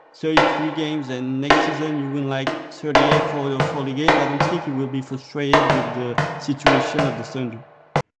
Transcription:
0.37 cajon slap
1.50 cajon slap
2.47 cajon slap
2.95 cajon slap
3.11 cajon bass
3.60 cajon bass
4.08 cajon slap
4.40 cajon bass
5.53 cajon slap
5.70 cajon bass
6.18 cajon bass
6.67 cajon slap
6.99 cajon bass
7.96 cajon bass

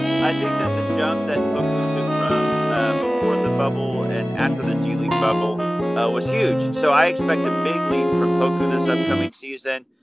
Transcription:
Already playing: C#3 G#3 B3 C#4 E4 G#4 B4 E5
0.19 G#3 B3 E4
0.44 D#4
0.64 G#2 C#4
0.89 G#3 B3 E4
1.35 A3 C#4 F#4 C#5
1.53 E5
1.58 D#3 F#4 A4 D#6
1.62 C#4
2.08 D#4
2.30 A3 C#4 D#4 F#4
2.52 D#3
2.76 A3 C4 C#4 F4
2.98 D4 A4 D5
3.02 B3
3.21 F#3 A3 E4
3.44 B2 B3 F#4 E5
3.92 F#3 A3 E4
4.37 C3 E3 A#3 C#4 A#4 C5
4.62 E3 A#3 C#4
5.08 F4 A#5
5.31 F3 A#3 D#4 G#4
5.59 D#4
5.79 A#3 C#4 D#4 G#4
6.05 C4
6.25 C3 C4
6.49 D#3 A3 C4
6.75 C4
6.98 C4
7.19 F3 C4 C#4 G#4
7.45 D#4
7.90 C4 C#4 F4 G#4
8.12 F3
8.60 C4 C#4 G#4
8.85 E4
9.06 G2 F3 B3 D4

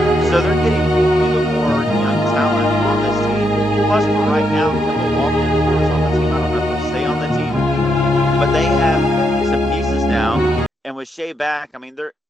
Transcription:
Already playing: D#2 A#2 D#3 A#3 D#4 F#4 G#4 D#5 F#5 A#5
0.00 F#4 A#4
0.23 A#4 D#5
0.47 F#4 F#5
0.71 A#4 A#5
0.95 F#4 F#5
1.20 D#4 D#5
1.42 A#3 A#4
1.66 A#2 D#4 F#4
1.90 G#1 G#2 D#4 F4 G#5
2.13 D#3
2.37 A#3
2.61 D#4
2.84 G#4
3.08 A#4
3.32 G#4 D#5
3.55 A#4 G#5
3.79 G#4 D#5
4.03 D#4 A#4
4.26 A#3 G#4 A#4
4.50 D#3 D#4
4.72 D#2 D#3 A#3 G#4 D#5 A#5
4.96 A#2 A#3
5.19 A#3 D#4
5.42 D#4 F#4
5.66 F#4 A#4
5.89 A#4 D#5
6.12 F#4 F#5
6.35 A#4 A#5
6.60 F#4 F#5
6.83 D#4 D#5
7.07 A#3 A#4
7.30 A#2 F#4
7.53 C#2 C#3 G#3 F4 F5 G#5
7.77 G#2 G#3
8.00 C#4
8.23 F4
8.47 G#4
8.71 C#5
8.94 D#4 G#4 F5
9.17 C#5 G#5
9.40 G#4 F5
9.63 F4 C#5
9.87 C#4 G#4
10.11 G#2 F4
10.33 D#2 A#2 D#3 F#4 D#5 F#5 A#5
10.57 A#2 A#3 G#4

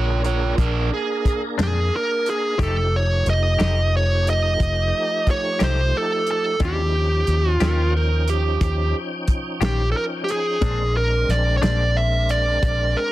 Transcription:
Already playing: A#1 A#3 D4 F4 G#4 A#4 C#5
0.24 F4 C#5, closed hi-hat
0.58 A#1 D4 A#4, kick, closed hi-hat
0.94 G#4
1.25 kick, closed hi-hat
1.58 F2 A#2 G#3 C4 D4, snare, closed hi-hat
1.63 G#4
1.96 A#4
2.26 G#4, closed hi-hat
2.58 F1 F3 A3 D#4 G4, kick, closed hi-hat
2.63 A4
2.96 C#5
3.26 F1 D#5, snare, closed hi-hat
3.59 F1 F3 A3 D#4 G4, snare, closed hi-hat
3.97 C#5
4.27 D#5, closed hi-hat
4.60 F1, kick, closed hi-hat
5.27 C#5, kick, closed hi-hat
5.59 C2 F3 A3 D#4 G4, snare, closed hi-hat
5.64 C5
5.97 A4
6.27 closed hi-hat
6.31 A4
6.60 D#2 D#3 F3 G#3 C#4 D4 E4 F4 G4, kick, closed hi-hat
6.65 G4
6.95 F3 C#4 D#4 G5
7.27 D#2, closed hi-hat
7.52 F4
7.60 D#2 D#3 C#4 F4 G4 A#4, snare, closed hi-hat
7.97 A#4
8.28 G4, closed hi-hat
8.61 D#2 G4, kick, closed hi-hat
9.28 kick, closed hi-hat
9.61 A#1 D#3 C#4 F4 G4, snare, closed hi-hat
9.65 G4
9.92 A4
9.97 A#4
10.24 G4
10.29 G#4, closed hi-hat
10.61 A#1 A#2 G#3 C4 D4 A#4, kick, closed hi-hat
10.97 A#4
11.29 A#1 D5, snare, closed hi-hat
11.57 C#5
11.62 A#1 A#2 G#3 C4 D4 D5, snare, closed hi-hat
11.97 E5
12.29 D5, closed hi-hat
12.63 A#1, kick, closed hi-hat
12.97 A#4

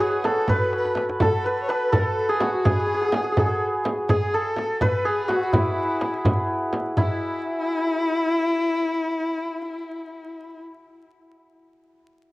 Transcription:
Already playing: E4 F#4 B4 C#5
0.00 G#4
0.13 tombak ka
0.24 A4, tombak tek, frame drum
0.48 B4, frame drum, tombak dum
0.73 tombak tek
0.78 B4
0.85 tombak ka
0.95 tombak tek, frame drum
1.09 tombak ka
1.20 A4, frame drum, tombak dum
1.44 B4
1.62 C#5
1.68 B4, tombak tek
1.92 A4, frame drum, tombak dum
2.29 G#4
2.39 F#4, tombak tek, frame drum
2.54 tombak ka
2.65 G#4, frame drum, tombak dum
2.72 G#4
2.79 G#4
2.86 G#4
2.94 G#4
3.01 G#4
3.08 G#4, frame drum
3.14 G#4, tombak tek
3.24 G#4
3.32 G#4
3.37 G#4 A4, frame drum, tombak dum
3.46 G#4
3.85 tombak tek, frame drum
3.98 tombak ka
4.09 G#4, frame drum, tombak dum
4.33 A4
4.56 tombak tek, frame drum
4.81 B4, frame drum, tombak dum
5.05 G#4
5.28 F#4, tombak tek, frame drum
5.42 tombak ka
5.53 E4, tombak dum, frame drum
6.01 tombak tek, frame drum
6.25 tombak dum, frame drum
6.50 tombak ka
6.73 tombak tek, frame drum
6.97 E4, frame drum, tombak dum

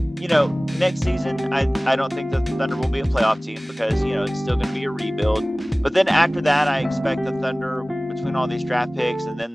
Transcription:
Already playing: D3 F3 A3 C4 E4
0.17 closed hi-hat
0.29 C#3 F3 G#3, snare, closed hi-hat
0.34 C4 D#4
0.68 open hi-hat
0.89 closed hi-hat
1.01 D3 G3 B3 C4, kick, closed hi-hat
1.07 E5
1.26 G4
1.38 G4, closed hi-hat
1.61 kick
1.75 snare, closed hi-hat
2.10 F4, closed hi-hat
2.33 kick, closed hi-hat
2.46 D#3 A3 B3, closed hi-hat
2.50 D4 G4
2.69 snare
2.83 kick, closed hi-hat
3.04 kick, closed hi-hat
3.17 snare, closed hi-hat
3.56 open hi-hat
3.77 closed hi-hat
3.89 D3 G3 B3 G4, kick, closed hi-hat
3.94 D4 F#4
4.02 G4
4.27 G4, closed hi-hat
4.50 kick
4.64 snare, closed hi-hat
4.99 F4, closed hi-hat
5.22 kick, closed hi-hat
5.35 A3 C4 D4 E4 F4, closed hi-hat
5.59 snare
5.72 kick, closed hi-hat
5.96 closed hi-hat
6.08 D#3 G#3 C4, snare, closed hi-hat
6.12 C#4 E4
6.19 F4
6.46 open hi-hat
6.67 closed hi-hat
6.79 D3 G3 B3
6.83 C4 E5
7.04 E4
7.17 G4
7.90 F4
8.23 D3 F3 A3
8.27 C4 F4
8.99 A4

